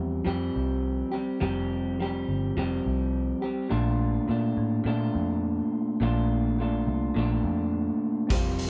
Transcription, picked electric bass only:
Already playing: E2
0.27 F2
0.56 C2
1.42 F1
2.29 G1
2.57 F1
2.86 C2
3.72 A#1
4.29 A#2
4.57 A2
4.85 A#2
5.15 F2
6.01 A#1
6.87 C2
7.16 A#1
7.44 F2
8.31 F1

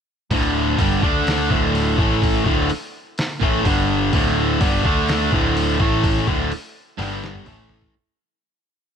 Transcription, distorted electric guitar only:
0.31 D2 A2 D3
0.78 G2 D3 G3
1.02 D3 A3 D4
1.49 D2 A2 D3
1.98 A2 E3 A3
2.45 D2 A2 D3
3.39 A2 E3 A3
3.63 G2 D3 G3
4.13 D2 A2 D3
4.61 G2 D3 G3
4.83 D3 A3 D4
5.31 D2 A2 D3
5.78 A2 E3 A3
6.28 D2 A2 D3
6.97 G2 D3 G3
7.47 A2 E3 A3

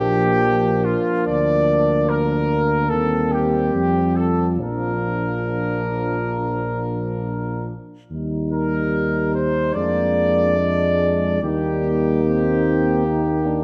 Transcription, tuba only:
Already playing: A#1
1.28 D2
2.92 D#2
3.74 F2
4.60 A#1
8.11 D#2
9.76 F2
11.43 D#2

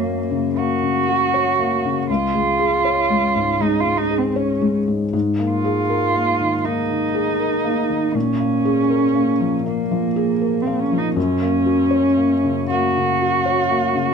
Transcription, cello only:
Already playing: A#3
0.56 F#4
2.10 F4
3.61 D#4
3.80 F4
3.97 D#4
4.18 C4
4.36 C#4
5.51 F4
6.65 D#4
8.15 C#4
9.67 A#3
10.62 C4
10.79 C#4
10.98 D#4
11.15 C#4
12.70 F#4

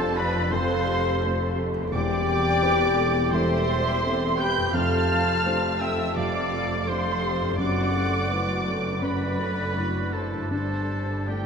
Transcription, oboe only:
Already playing: A4
0.17 B4
0.52 C5
1.92 D5
3.32 C5
4.39 G5
4.74 F5
5.80 E5
6.17 D5
6.88 C5
7.58 D5
9.02 B4
10.13 A4
10.51 A4
11.29 G4

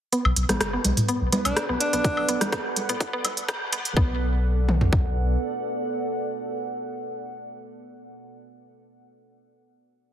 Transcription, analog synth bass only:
0.25 B1
0.36 B1
0.49 A1
0.60 F#1
0.85 B1
1.21 B1
1.45 B1
1.69 B1
1.93 B1
2.17 B1
2.28 B1
2.41 A1
2.52 F#1
2.77 B1
3.13 B1
3.25 B1
3.37 D2
3.85 C#2
3.97 B1

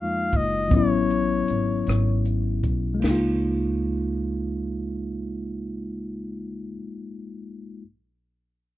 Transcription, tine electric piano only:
Already playing: G#3 A#3 D#4 F4
0.68 F#3 B3
0.74 C#4 E4
2.94 G#3
3.00 A#3
3.05 D#4
3.11 F4

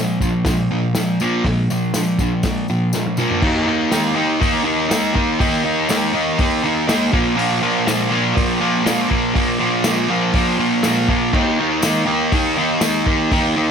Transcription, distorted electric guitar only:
Already playing: A#2 F3
0.21 A#2 F3
0.46 A#2 F3
0.71 A#2 F3
0.96 A#2 F3
1.21 A#2 F3 A#3
1.45 A#2 F3
1.70 A#2 F3
1.95 A#2 F3
2.20 A#2 F3
2.44 A#2 F3
2.70 A#2 F3
2.94 A#2 F3
3.18 A#2 F3 A#3
3.42 D#3 A#3 D#4
3.67 D#3 A#3 D#4
3.91 D#3 A#3 D#4
4.15 D#3 A#3 D#4
4.40 D#3 A#3 D#4
4.64 D#3 A#3 D#4
4.89 D#3 A#3 D#4
5.14 D#3 A#3 D#4
5.39 D#3 A#3 D#4
5.64 D#3 A#3 D#4
5.89 D#3 A#3 D#4
6.14 D#3 A#3 D#4
6.39 D#3 A#3 D#4
6.63 D#3 A#3 D#4
6.87 D#3 A#3 D#4
7.12 A#2 F3 A#3
7.36 A#2 F3 A#3
7.62 A#2 F3 A#3
7.87 A#2 F3 A#3
8.10 A#2 F3 A#3
8.35 A#2 F3 A#3
8.60 A#2 F3 A#3
8.84 A#2 F3 A#3
9.10 A#2 F3 A#3
9.35 A#2 F3 A#3
9.59 A#2 F3 A#3
9.85 A#2 F3 A#3
10.09 A#2 F3 A#3
10.34 A#2 F3 A#3
10.58 A#2 F3 A#3
10.84 A#2 F3 A#3
11.09 A#2 F3 A#3
11.33 D#3 A#3 D#4
11.59 D#3 A#3 D#4
11.83 D#3 A#3 D#4
12.06 D#3 A#3 D#4
12.33 D#3 A#3 D#4
12.57 D#3 A#3 D#4
12.81 D#3 A#3 D#4
13.07 D#3 A#3 D#4
13.32 D#3 A#3 D#4
13.56 D#3 A#3 D#4

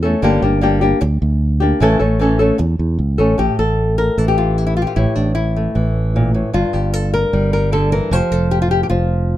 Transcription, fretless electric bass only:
Already playing: E2
0.23 G1
0.42 G1
1.02 D2
1.22 D2
1.81 A1
2.00 A1
2.60 E2
2.79 E2
2.99 C#2
3.19 A1
3.39 A1
3.59 A1
4.18 A1
4.97 A1
5.17 A1
5.76 A1
6.54 G1
6.74 G1
7.33 G1
8.11 F1
8.32 F1
8.91 F1

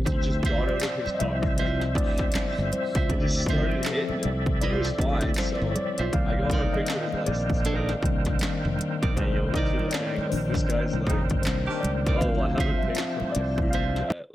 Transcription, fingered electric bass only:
0.07 D2
0.68 muted fingered electric bass stroke
1.06 muted fingered electric bass stroke
1.21 C2
1.96 D2
2.35 muted fingered electric bass stroke
2.58 G1
2.96 C#2
3.10 D2
3.72 muted fingered electric bass stroke
4.09 muted fingered electric bass stroke
4.25 C2
4.99 D2
5.39 muted fingered electric bass stroke
5.62 G1
5.99 B1
6.13 C2
6.75 muted fingered electric bass stroke
7.13 muted fingered electric bass stroke
7.28 A#1
8.03 C2
8.42 muted fingered electric bass stroke
8.65 F1
9.03 B1
9.18 C2
9.80 muted fingered electric bass stroke
10.18 muted fingered electric bass stroke
10.33 A#1
10.93 C2
11.07 F1
11.31 G1
11.47 C2
11.84 C#2
12.22 D2
12.84 muted fingered electric bass stroke
13.21 muted fingered electric bass stroke
13.36 C2

